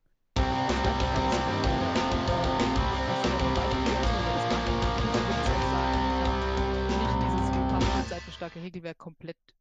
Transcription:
0.36 picked electric bass C2, overdriven electric guitar C3 G3 C4, kick, open hi-hat
0.51 picked electric bass C3, overdriven electric guitar C3 G3 C4
0.68 picked electric bass C2, overdriven electric guitar C3 G3 C4, snare, open hi-hat
0.84 picked electric bass C2, overdriven electric guitar C3 G3 C4, kick
1.00 picked electric bass C2, overdriven electric guitar C3 G3 C4, kick, open hi-hat
1.15 picked electric bass C2, overdriven electric guitar C3 G3 C4, kick
1.31 picked electric bass C2, overdriven electric guitar C3 G3 C4, snare, open hi-hat
1.48 picked electric bass G2, overdriven electric guitar C3 G3 C4
1.64 picked electric bass F1, overdriven electric guitar F2 C3 F3, kick, open hi-hat
1.80 picked electric bass F2, overdriven electric guitar F2 C3 F3
1.95 picked electric bass F1, overdriven electric guitar F2 C3 F3, snare, open hi-hat
2.11 picked electric bass F1, overdriven electric guitar F2 C3 F3, kick
2.27 picked electric bass F1, overdriven electric guitar F2 C3 F3, kick, open hi-hat
2.44 picked electric bass F1, overdriven electric guitar F2 C3 F3, kick
2.59 picked electric bass A#1, overdriven electric guitar F2 C3 F3, snare, open hi-hat
2.75 picked electric bass C2, overdriven electric guitar C3 G3 C4, kick
2.92 picked electric bass C2, overdriven electric guitar C3 G3 C4, open hi-hat
3.07 overdriven electric guitar C3 G3 C4, picked electric bass C3
3.23 picked electric bass C2, overdriven electric guitar C3 G3 C4, snare, open hi-hat
3.39 picked electric bass C2, overdriven electric guitar C3 G3 C4, kick
3.55 picked electric bass C2, overdriven electric guitar C3 G3 C4, kick, open hi-hat
3.71 picked electric bass C2, overdriven electric guitar C3 G3 C4, kick
3.86 picked electric bass C2, overdriven electric guitar C3 G3 C4, snare, open hi-hat
4.03 picked electric bass A#1, overdriven electric guitar A#2 F3 A#3, kick, crash
4.18 picked electric bass A#1, overdriven electric guitar A#2 F3 A#3
4.34 overdriven electric guitar A#2 F3 A#3, picked electric bass A#2
4.50 picked electric bass A#1, overdriven electric guitar A#2 F3 A#3, snare, open hi-hat
4.66 picked electric bass A#1, overdriven electric guitar A#2 F3 A#3, kick
4.81 picked electric bass A#1, overdriven electric guitar A#2 F3 A#3, kick, open hi-hat
4.96 picked electric bass A#1, overdriven electric guitar A#2 F3 A#3, kick
5.13 picked electric bass A#1, overdriven electric guitar A#2 F3 A#3, snare, open hi-hat
5.29 picked electric bass D2, overdriven electric guitar A#2 F3 A#3, snare
5.44 picked electric bass C2, overdriven electric guitar C3 G3, kick, crash
5.48 overdriven electric guitar C4
5.62 kick, crash
5.78 crash
5.93 kick, crash
6.10 crash
6.25 kick, crash
6.41 crash
6.57 kick, crash
6.74 crash
6.89 snare
7.05 high tom
7.21 high tom
7.38 mid tom
7.53 mid tom
7.69 floor tom
7.80 picked electric bass C2, overdriven electric guitar C3 G3 C4, kick, snare, crash

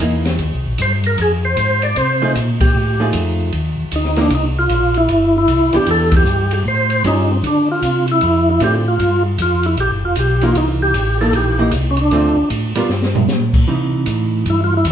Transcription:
0.00 tonewheel organ E2, hollow-body jazz guitar E3 A#3 D#4, kick, hi-hat pedal, ride
0.25 snare, ride
0.39 tonewheel organ D#2, kick, ride
0.54 tonewheel organ C2
0.66 tonewheel organ A#1
0.78 tonewheel organ G2 C5, kick, hi-hat pedal, ride
1.04 tonewheel organ A#4, ride
1.18 tonewheel organ F2 G#4, kick, ride
1.45 tonewheel organ C5
1.57 tonewheel organ G#2, kick, hi-hat pedal, ride
1.82 tonewheel organ D5, ride
1.96 tonewheel organ C3 C5, kick, ride
2.22 hollow-body jazz guitar F3 A3 D#4 G#4
2.35 tonewheel organ A#2, kick, hi-hat pedal, ride
2.60 tonewheel organ G4, kick, ride
2.74 tonewheel organ A2
3.00 hollow-body jazz guitar F3 A3 D#4 G#4
3.13 tonewheel organ F2, kick, hi-hat pedal, ride
3.52 tonewheel organ D#2, kick, ride
3.77 tonewheel organ D#2
3.92 tonewheel organ D2, kick, hi-hat pedal, ride
3.96 tonewheel organ D#4
4.05 snare
4.16 hollow-body jazz guitar E3 A#3 D#4, snare, ride
4.21 tonewheel organ D4
4.30 tonewheel organ C2, kick, ride
4.35 tonewheel organ D#4
4.59 tonewheel organ F4
4.69 tonewheel organ A#1, kick, hi-hat pedal, ride
4.94 tonewheel organ E4, ride
5.08 tonewheel organ G1, kick, ride
5.38 tonewheel organ E4
5.48 tonewheel organ C2, kick, hi-hat pedal, ride
5.73 tonewheel organ C2 G4, hollow-body jazz guitar E3 B3 D4 G4, ride
5.86 tonewheel organ E2, kick, ride
5.91 tonewheel organ A4
6.11 kick, ride
6.17 tonewheel organ G4
6.25 tonewheel organ G2, hi-hat pedal
6.51 tonewheel organ G4, ride
6.65 tonewheel organ A2 C5, kick
6.90 ride
7.04 tonewheel organ G2 D#4, hollow-body jazz guitar G3 C#4 F4, kick, hi-hat pedal, ride
7.31 tonewheel organ C4
7.43 tonewheel organ D3 D4, kick, ride
7.71 tonewheel organ F4
7.82 tonewheel organ C3, kick, hi-hat pedal, ride
8.08 ride
8.12 tonewheel organ E4
8.21 tonewheel organ F2, kick, ride
8.50 tonewheel organ E4
8.60 tonewheel organ A2 G4, hollow-body jazz guitar D3 A3 C4 F4, kick, hi-hat pedal, ride
8.88 tonewheel organ F4
9.00 tonewheel organ G2, kick, ride
9.38 tonewheel organ F2 F4, kick, hi-hat pedal, ride
9.63 tonewheel organ E4, ride
9.77 tonewheel organ A#1 G4, kick, ride
9.92 tonewheel organ G1
10.04 tonewheel organ F1 F4
10.16 tonewheel organ B1 G4, kick, hi-hat pedal, ride
10.41 hollow-body jazz guitar E3 A#3 D#4, tonewheel organ F4, ride
10.55 tonewheel organ C2 D#4, kick, ride
10.82 tonewheel organ G4
10.94 tonewheel organ A1, kick, hi-hat pedal, ride
11.21 hollow-body jazz guitar E3 A#3 D#4, tonewheel organ A4
11.33 tonewheel organ A#1 G4, kick, ride
11.59 hollow-body jazz guitar E3 A#3 D#4
11.71 tonewheel organ C2, kick, hi-hat pedal, ride
11.91 tonewheel organ C#4
11.97 ride
12.01 tonewheel organ D4
12.11 tonewheel organ D2, hollow-body jazz guitar D3 A3 C4 F4, kick, ride
12.36 tonewheel organ D2
12.50 tonewheel organ A2, kick, hi-hat pedal, ride
12.75 tonewheel organ A2, hollow-body jazz guitar G3 B3 F4 A#4, ride
12.89 tonewheel organ G2, snare
13.03 snare
13.15 floor tom
13.28 tonewheel organ A#2, snare, hi-hat pedal
13.54 kick, crash
13.67 tonewheel organ C3, hollow-body jazz guitar E3 D#4
14.06 tonewheel organ A2, kick, hi-hat pedal, ride
14.46 tonewheel organ G2, kick, ride
14.50 tonewheel organ E4
14.64 tonewheel organ F4
14.77 tonewheel organ E4
14.85 tonewheel organ D#2, kick, hi-hat pedal, ride

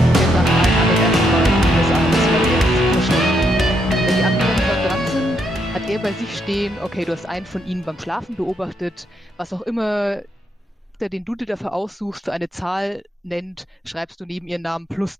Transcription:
Already playing: picked electric bass E1, overdriven electric guitar E2 B2
0.14 picked electric bass E1, overdriven electric guitar E2 B2, snare, ride
0.46 picked electric bass E1, overdriven electric guitar E2 B2 E3, ride
0.64 picked electric bass A1, overdriven electric guitar A2 E3 A3, kick, ride
0.96 ride
1.13 picked electric bass E1, overdriven electric guitar E2 B2 E3, snare, ride
1.45 picked electric bass G1, overdriven electric guitar G2 D3 G3, kick, ride
1.63 picked electric bass E1, overdriven electric guitar E2 B2 E3, kick, ride
1.95 ride
2.12 picked electric bass A1, overdriven electric guitar A2 E3 A3, snare, ride
2.43 picked electric bass E1, overdriven electric guitar E2 B2 E3, ride
2.61 picked electric bass B1, overdriven electric guitar B2 F#3 B3, kick, ride
2.92 picked electric bass B1, overdriven electric guitar B2 F#3, ride
3.09 picked electric bass E2, overdriven electric guitar E3 B3 E4, electric slide guitar D#5, snare, ride
3.42 picked electric bass B1, overdriven electric guitar B2 F#3, kick, ride
3.58 picked electric bass B1, overdriven electric guitar B2 F#3, electric slide guitar D5, kick, ride
3.91 picked electric bass B1, overdriven electric guitar B2 F#3, electric slide guitar D#5, ride
4.08 picked electric bass B1, overdriven electric guitar B2 F#3, snare, ride
4.40 picked electric bass B1, overdriven electric guitar B2 F#3 B3, electric slide guitar B4, ride
4.57 picked electric bass G2, overdriven electric guitar G3 D4 G4, electric slide guitar C#5, kick, ride
4.89 picked electric bass A1, overdriven electric guitar A2 E3, electric slide guitar C#5, ride
5.07 picked electric bass A1, overdriven electric guitar A2 E3, snare, ride
5.38 picked electric bass A1, overdriven electric guitar A2 E3, electric slide guitar E5, kick, ride
5.55 picked electric bass A1, overdriven electric guitar A2 E3 A3, kick, ride
5.87 picked electric bass A1, overdriven electric guitar A2 E3, ride
6.04 picked electric bass A2, overdriven electric guitar A3 E4 A4, electric slide guitar E5, snare, ride
6.36 picked electric bass A1, overdriven electric guitar A2 E3 A3, electric slide guitar C#5, ride
6.53 picked electric bass E1, overdriven electric guitar E2 B2 E3, electric slide guitar B4, kick, ride
6.85 picked electric bass E1, overdriven electric guitar E2 B2, ride
7.02 picked electric bass A1, overdriven electric guitar A2 E3 A3, snare, ride
7.34 picked electric bass E1, overdriven electric guitar E2 B2, electric slide guitar D5, kick, ride
7.51 picked electric bass A1, overdriven electric guitar A2 E3, electric slide guitar C#5, kick, ride
7.83 picked electric bass A1, overdriven electric guitar A2 E3, electric slide guitar B4, ride
8.00 picked electric bass A1, overdriven electric guitar A2 E3, snare, ride
8.31 picked electric bass A1, overdriven electric guitar A2 E3 A3, ride
8.49 picked electric bass A1, overdriven electric guitar A2 E3 A3, electric slide guitar A4, kick, ride
8.81 electric slide guitar A4, ride
8.98 picked electric bass E1, overdriven electric guitar E2 B2 E3, electric slide guitar B4, snare, ride
9.29 picked electric bass G1, overdriven electric guitar G2 D3 G3, electric slide guitar B4, kick, ride
9.46 picked electric bass B1, overdriven electric guitar B2 F#3 B3, electric slide guitar D#5, kick, ride
9.79 ride
9.95 picked electric bass E2, overdriven electric guitar E3 B3 E4, snare
10.27 picked electric bass B1, overdriven electric guitar B2 F#3 B3, mid tom
10.36 floor tom

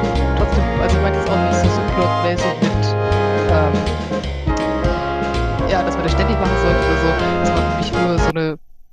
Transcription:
Already playing: upright bass A#1, trombone section G#3 C#4 F4, trumpet section C#4 G#4 A#4 F5
0.03 snare
0.14 upright bass C2, hi-hat pedal, ride
0.18 trombone section F3 G#3 C#4, trumpet section F4 A#4 C#5 G#5
0.40 kick, ride
0.51 upright bass C#2, snare, ride
0.56 trombone section C#3 F3 A#3, trumpet section G#4 C#5 F5 A#5
0.64 upright bass A#1
0.76 upright bass G#1, kick
0.89 upright bass D#2, hi-hat pedal, ride
0.93 trombone section G#3 C#4 G4, trumpet section F4 A#4 C#5 G5
1.13 ride
1.26 upright bass F2, trumpet section D#4 C5 F5, ride
1.30 trombone section G#3 C4 F4, trumpet section G#4
1.51 trombone section G#3 D#4 F4 C5, snare, ride
1.63 upright bass G2, trombone section C3 D#3 G#3, trumpet section F4 C5 D#5 G#5, snare, hi-hat pedal, ride
1.87 trombone section G#3 C4, trumpet section G#4 D#5 F5 C6, muted upright bass stroke, kick, ride
1.92 trombone section D#3
1.99 upright bass G#2, ride
2.35 upright bass A#2, trombone section G#3 D#4 F4 C5, hi-hat pedal, ride
2.40 trombone section A#3, trumpet section G4 C5 D#5 A#5
2.62 trombone section C3 D#3 G#4, trumpet section F4 C5 D#5 G#5, snare, ride
2.74 upright bass G#2
3.10 upright bass G2, hi-hat pedal, ride
3.34 trombone section G#3 D#4 F4 C5, snare
3.48 upright bass F2, ride
3.73 snare
3.85 upright bass D#2, hi-hat pedal, ride
3.99 snare
4.10 trombone section G#3 C#4 F4 C5, snare
4.22 upright bass C#2, ride
4.46 trombone section G#3 C#4 D#4, trumpet section C#4 G#4 C5 D#5, kick
4.59 upright bass C2, hi-hat pedal, ride
4.82 trombone section G#3 C#4 F4 C5, trumpet section G#4 C5 F5, kick, crash
4.86 trumpet section C#4
4.96 upright bass C#2
5.21 snare
5.34 upright bass A#1, hi-hat pedal, ride
5.47 upright bass G#1
5.57 upright bass F1, trombone section F3 G#3 A#3 C#4 E4 C5, trumpet section G#3 C4 F4 C#5, kick, ride
5.67 upright bass C2, trombone section G3 A#3 C#4, trumpet section A#3 C5, ride
5.72 trumpet section E4 G4 C#5
6.06 upright bass C#2, trombone section G3 A#3 E4, trumpet section C#4 G4 A#4 E5, hi-hat pedal, ride
6.33 ride
6.44 upright bass A#1, trombone section A#3 E4 G4, trumpet section E4 A#4 C#5 G5, snare, ride
6.70 trombone section A#3 C#4 E4 C5, kick
6.81 upright bass C2, hi-hat pedal, ride
7.15 upright bass F2, trombone section G#3 C4 F4
7.19 trumpet section D#4 G#4 C5 F5, ride
7.42 trombone section G#3 D#4 F4 C5, snare
7.56 upright bass D#2, hi-hat pedal, ride
7.69 snare
7.81 snare
7.91 upright bass A#2, trombone section G#3 C#4 F4, trumpet section C#4 G#4 A#4 F5, ride
8.16 trombone section C#3 F3 G#3, trumpet section F4 A#4 C#5 G#5, kick, crash

